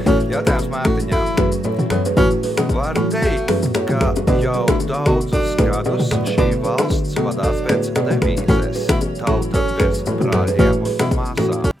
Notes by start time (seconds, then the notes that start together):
Already playing: F#3 A3 F#4 C#5
0.06 A2 E3 A3 C#4 F#4 A4 C#5, kick, low conga, shaker
0.20 shaker
0.33 G#4 B4, low bongo, shaker
0.47 B2 E3 A3 C#4 E4 F#4, finger snap, kick, cross-stick, low bongo, shaker
0.59 high bongo, shaker
0.73 shaker
0.85 A2 E3 A3 C#4 F#4 A4, finger snap, kick, cross-stick, shaker
1.00 shaker
1.12 E4 F#4 A4, kick, low conga, shaker
1.26 shaker
1.37 F#2 E3 A3 C#4 F#4 G#4 B4, finger snap, kick, cross-stick, high bongo, low bongo, shaker
1.52 shaker
1.64 A2 A4 C#5, high bongo, shaker
1.78 E3 A3 C#4 F#4, mid tom, shaker
1.90 F#2 B3 A4 C#5, finger snap, cross-stick, low conga, shaker
2.05 G#4 B4, low bongo, shaker
2.16 A2 E3 A3 B3 C#4 F#4 B4, kick, low conga, shaker
2.30 shaker
2.43 G#4 B4, open hi-hat, low bongo, shaker
2.57 B2 E3 A3 B3 C#4 F#4, finger snap, cross-stick, low bongo, shaker
2.69 kick, high bongo, shaker
2.83 shaker
2.95 A2 E3 A3 C#4 F#4 A4, finger snap, cross-stick, shaker
3.11 shaker
3.22 A3 F#4 A4, kick, low conga, shaker
3.37 shaker
3.48 F#2 E3 A3 C#4 F#4 G#4 B4, finger snap, cross-stick, open hi-hat, high bongo, low bongo, shaker
3.63 mid tom, shaker
3.74 A2 A4 C#5, finger snap, cross-stick, high bongo, shaker
3.89 E3 A3 C#4 F#4, mid tom, shaker
4.01 F#2 G#4 B4, finger snap, kick, cross-stick, low conga, shaker
4.16 high bongo, low bongo, shaker
4.27 B2 D3 A3 B3 D4 F#4 B4, kick, low conga, shaker
4.41 shaker
4.54 G#4 B4, low bongo, shaker
4.68 D3 A3 B3 E4 F#4, finger snap, kick, cross-stick, low bongo, shaker
4.80 high bongo, shaker
4.94 shaker
5.06 B2 D3 A3 B3 F#4 A4, finger snap, kick, cross-stick, shaker
5.21 shaker
5.33 D4 F#4 A4, kick, low conga, shaker
5.47 shaker
5.58 A2 D3 A3 B3 F#4 G#4 B4, finger snap, kick, cross-stick, high bongo, low bongo, shaker
5.73 shaker
5.85 B2 B4 D5, high bongo, shaker
5.99 D3 A3 B3 F#4, mid tom, shaker
6.11 A2 B3 B4 D5, finger snap, cross-stick, low conga, shaker
6.26 G#4 B4, low bongo, shaker
6.37 B2 D3 A3 B3 D4 F#4 B4 C#5, kick, low conga, shaker
6.51 shaker
6.64 G#4 B4, low bongo, shaker
6.78 D3 A3 B3 E4 F#4, finger snap, cross-stick, low bongo, shaker
6.90 kick, high bongo, shaker
7.04 shaker
7.16 B2 D3 A3 B3 F#4 A4, finger snap, cross-stick, shaker
7.31 shaker
7.43 D4 F#4 A4, kick, low conga, shaker
7.58 shaker
7.69 A2 D3 A3 B3 F#4 G#4 B4, finger snap, cross-stick, high bongo, low bongo, shaker
7.84 shaker
7.95 B2 B4 D5, finger snap, cross-stick, high bongo, shaker
8.10 D3 A3 B3 F#4, mid tom, shaker
8.22 A2 G#4 B4, finger snap, kick, cross-stick, low conga, shaker
8.37 low bongo, shaker
8.48 A2 E3 F#3 A3 C#4 F#4 A4 C#5, kick, low conga, shaker
8.62 shaker
8.75 G#4 B4, low bongo, shaker
8.89 B2 E3 A3 C#4 E4 F#4, finger snap, kick, cross-stick, low bongo, shaker
9.01 high bongo, shaker
9.15 shaker
9.27 A2 E3 A3 C#4 F#4 A4, finger snap, kick, cross-stick, shaker
9.42 shaker
9.54 C#4 F#4 A4, kick, low conga, shaker
9.68 shaker
9.80 F#2 E3 A3 C#4 F#4 G#4 B4, finger snap, kick, cross-stick, high bongo, low bongo, shaker
9.94 shaker
10.06 A2 A4 C#5, high bongo, shaker
10.20 E3 A3 C#4 F#4, mid tom, shaker
10.32 F#2 B3 A4 C#5, finger snap, cross-stick, low conga, shaker
10.47 G#4 B4, low bongo, shaker
10.59 A2 E3 A3 C#4 E4 F#4 B4, kick, low conga, shaker
10.73 shaker
10.85 G#4 B4, open hi-hat, low bongo, shaker
10.99 B2 E3 A3 C#4 E4 F#4, finger snap, cross-stick, low bongo, shaker
11.11 kick, high bongo, shaker
11.25 shaker
11.37 A2 E3 A3 C#4 F#4 A4, finger snap, cross-stick, shaker
11.52 shaker
11.64 C#4 F#4 A4, kick, low conga, shaker